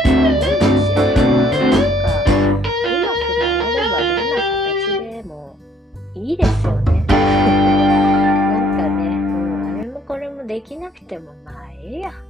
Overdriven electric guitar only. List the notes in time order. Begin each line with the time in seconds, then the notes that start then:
Already playing: E5
0.31 D5
0.43 D5
1.18 D5
1.53 C5
1.72 D5
2.65 A#4
2.84 F4
3.03 A#4
3.22 A#4
3.41 F4
3.60 A#4
3.79 A#4
3.98 F4
4.17 A#4
4.37 G4
7.12 G5